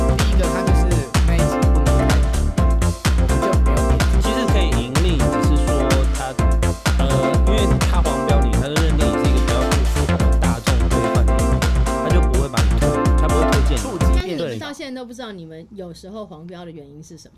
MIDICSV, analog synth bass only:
0, 0, Header, 1, 2, 480
1, 0, Start_track
1, 0, Key_signature, -1, "minor"
1, 0, Tempo, 476190
1, 679, Time_signature, 4, 2, 24, 8
1, 14318, End_track
2, 0, Start_track
2, 0, Title_t, "Analog synth bass"
2, 0, Program_c, 0, 38
2, 87, Note_on_c, 0, 36, 87
2, 155, Note_off_c, 0, 36, 0
2, 326, Note_on_c, 0, 36, 96
2, 394, Note_off_c, 0, 36, 0
2, 679, Note_on_c, 0, 34, 105
2, 756, Note_off_c, 0, 34, 0
2, 919, Note_on_c, 0, 34, 98
2, 996, Note_off_c, 0, 34, 0
2, 1287, Note_on_c, 0, 34, 92
2, 1355, Note_off_c, 0, 34, 0
2, 1399, Note_on_c, 0, 38, 97
2, 1476, Note_off_c, 0, 38, 0
2, 1879, Note_on_c, 0, 36, 98
2, 2288, Note_off_c, 0, 36, 0
2, 2360, Note_on_c, 0, 26, 86
2, 2511, Note_off_c, 0, 26, 0
2, 2599, Note_on_c, 0, 41, 102
2, 2676, Note_off_c, 0, 41, 0
2, 2840, Note_on_c, 0, 41, 101
2, 2917, Note_off_c, 0, 41, 0
2, 3207, Note_on_c, 0, 41, 95
2, 3275, Note_off_c, 0, 41, 0
2, 3319, Note_on_c, 0, 36, 94
2, 3396, Note_off_c, 0, 36, 0
2, 3927, Note_on_c, 0, 36, 85
2, 3995, Note_off_c, 0, 36, 0
2, 4168, Note_on_c, 0, 36, 91
2, 4235, Note_off_c, 0, 36, 0
2, 4520, Note_on_c, 0, 34, 101
2, 4597, Note_off_c, 0, 34, 0
2, 4760, Note_on_c, 0, 34, 104
2, 4837, Note_off_c, 0, 34, 0
2, 5127, Note_on_c, 0, 34, 95
2, 5195, Note_off_c, 0, 34, 0
2, 5240, Note_on_c, 0, 38, 97
2, 5316, Note_off_c, 0, 38, 0
2, 6440, Note_on_c, 0, 41, 101
2, 6517, Note_off_c, 0, 41, 0
2, 6679, Note_on_c, 0, 41, 102
2, 6756, Note_off_c, 0, 41, 0
2, 7047, Note_on_c, 0, 41, 97
2, 7115, Note_off_c, 0, 41, 0
2, 7160, Note_on_c, 0, 36, 94
2, 7237, Note_off_c, 0, 36, 0
2, 7767, Note_on_c, 0, 36, 85
2, 7835, Note_off_c, 0, 36, 0
2, 8008, Note_on_c, 0, 36, 90
2, 8075, Note_off_c, 0, 36, 0
2, 8359, Note_on_c, 0, 34, 102
2, 8436, Note_off_c, 0, 34, 0
2, 8599, Note_on_c, 0, 34, 100
2, 8676, Note_off_c, 0, 34, 0
2, 8967, Note_on_c, 0, 34, 94
2, 9035, Note_off_c, 0, 34, 0
2, 9080, Note_on_c, 0, 38, 91
2, 9157, Note_off_c, 0, 38, 0
2, 10040, Note_on_c, 0, 38, 96
2, 10117, Note_off_c, 0, 38, 0
2, 10168, Note_on_c, 0, 41, 108
2, 10235, Note_off_c, 0, 41, 0
2, 10279, Note_on_c, 0, 41, 106
2, 10357, Note_off_c, 0, 41, 0
2, 10520, Note_on_c, 0, 41, 102
2, 10597, Note_off_c, 0, 41, 0
2, 10888, Note_on_c, 0, 41, 93
2, 10955, Note_off_c, 0, 41, 0
2, 11000, Note_on_c, 0, 36, 92
2, 11077, Note_off_c, 0, 36, 0
2, 11608, Note_on_c, 0, 36, 84
2, 11675, Note_off_c, 0, 36, 0
2, 11848, Note_on_c, 0, 36, 93
2, 11915, Note_off_c, 0, 36, 0
2, 12199, Note_on_c, 0, 34, 103
2, 12276, Note_off_c, 0, 34, 0
2, 12440, Note_on_c, 0, 34, 101
2, 12517, Note_off_c, 0, 34, 0
2, 12808, Note_on_c, 0, 34, 97
2, 12875, Note_off_c, 0, 34, 0
2, 12920, Note_on_c, 0, 38, 94
2, 12997, Note_off_c, 0, 38, 0
2, 14119, Note_on_c, 0, 41, 107
2, 14196, Note_off_c, 0, 41, 0
2, 14318, End_track
0, 0, End_of_file